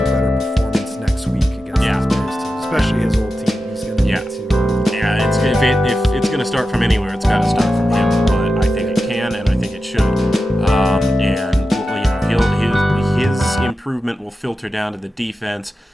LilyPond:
<<
  \new Staff \with { instrumentName = "Tine electric piano" } { \time 4/4 \key a \dorian \tempo 4 = 88 << { r2. <a'' c'''>16 <fis'' a''>8 <c'' e''>16~ | <c'' e''>16 r2. r8. | r1 | r1 |
r4 <fis'' a''>16 <d'' fis''>16 <c'' e''>16 <b' d''>8 r4. r16 | } \\ { <c' a' d'' e''>4. r4 <c' a' d'' e''>4 r8 | <a g' b' c''>2 r8 <a g' b' c''>4 <a g' b' c''>8 | <g g' b' fis''>2 r8 <g g' b' fis''>8 <bes aes' c'' des''>8 <bes aes' c'' des''>8 | <a g' b' c''>2 r8 <a g' b' c''>4 <c' a' d'' e''>8~ |
<c' a' d'' e''>4. r8 <g g' b' fis''>8 <g g' b' fis''>4 <g g' b' fis''>8 | } >> }
  \new Staff \with { instrumentName = "Fingered electric bass" } { \clef bass \time 4/4 \key a \dorian c,8 r4 r16 b,,16 r8 c,8. r8. | a,,8 r4 r16 b,,16 r8 b,,8 r16 a,,16 gis,,8 | g,,8 r4 r16 b,,16 r8 a,,8 bes,,4 | a,,8 r4 r16 b,,16 r8 b,,8 r16 a,,16 c,8 |
c,8 r4 r16 a,,16 g,,8 g,,8. r8. | }
  \new DrumStaff \with { instrumentName = "Drums" } \drummode { \time 4/4 hh8 hh16 <hh bd>16 <hh sn>16 hh16 <hh bd>16 hh16 <hh bd>8 <hh bd>16 hh16 <hh sn>16 hh16 hh16 hh16 | <hh bd>8 <hh bd>16 hh16 <hh sn>8 hh16 <hh bd>16 hh16 hh16 <hh bd>16 hh16 <hh sn>16 hh16 hh16 <hh sn>16 | hh16 hh16 hh16 <hh bd>16 <hh sn>16 hh16 hh16 hh16 <hh bd>16 hh16 <hh bd>16 <hh sn>16 <hh sn>16 hh16 hh16 <hh sn>16 | <hh bd>8 <hh bd>16 hh16 <hh sn>16 hh16 hh16 <hh bd>16 hh8 <hh bd>16 <hh sn>16 <hh sn>8 <hh bd>16 hh16 |
hh8 hh16 <hh bd>16 <hh sn>16 hh16 <hh bd>16 hh16 <bd sn>8 tommh16 tommh16 r16 toml16 tomfh16 tomfh16 | }
>>